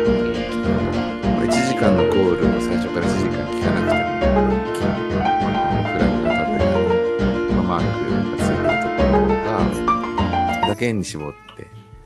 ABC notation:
X:1
M:4/4
L:1/8
Q:1/4=201
K:Bb
V:1 name="Upright piano"
B4- B z3 | z2 [=ef]2 _d B [AB]2- | [AB]2 z6 | z2 [=ef]2 _d _A [A=A]2- |
[_A=A]2 z [_g=g]2 g2 f | z2 [=ef]2 _d B [AB]2- | [AB]2 z6 | z2 [=ef]2 _d _A [A=A]2 |
z2 d' c' b g f b |]
V:2 name="Steel-string acoustic guitar"
[B,,F,B,DF] [B,DF] [B,,F,B,DF] [B,DF] [F,B,DF] [B,DF] [B,,F,B,DF] [B,DF] | [B,,F,B,DF] [B,DF] [F,B,DF] [B,DF] [B,,F,B,DF] [B,DF] [F,B,DF] [B,DF] | [B,,F,B,DF] [B,DF] [F,B,DF] [B,DF] [B,,F,B,DF] [B,DF] [F,B,DF] [B,DF] | [F,,C,E,A,EF] [E,A,EF] [E,A,EF] [E,A,EF] [F,,C,E,A,EF] [E,A,EF] [E,A,EF] [E,A,EF] |
[F,,C,E,A,EF] [E,A,EF] [E,A,EF] [E,A,EF] [F,,C,E,A,EF] [E,A,EF] [E,A,EF] [E,A,EF] | [B,,F,B,DF] [B,DF] [F,B,DF] [B,DF] [B,,F,B,DF] [B,DF] [F,B,DF] [B,DF] | [B,,F,B,DF] [B,DF] [F,B,DF] [B,DF] [B,,F,B,DF] [B,DF] [F,B,DF] [B,DF] | [F,,C,E,A,EF] [E,A,EF] [E,A,EF] [E,A,EF] [F,,C,E,A,EF] [E,A,EF] [E,A,EF] [E,A,EF] |
[B,,F,B,DF] [B,DF] [F,B,DF] [B,DF] [B,,F,B,DF] [B,DF] [F,B,DF] [B,DF] |]
V:3 name="Upright bass" clef=bass
B,,,3 z F,,,3 z | B,,,3 z F,,,3 z | B,,,3 z F,,,3 z | F,,,3 z C,,3 z |
F,,, z F,,, z G,,, z A,,, z | B,,,3 z F,,3 z | B,,, z B,,, z A,,, z G,,, z | F,,,3 z C,,3 z |
B,,,3 z F,,3 z |]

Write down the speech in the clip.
えー聞くことが、まあ、1時間のコールを最初から1時間聞かなくても、このフラグが立ってたり、うん。まあ、マークがついてるところが、だけに絞って、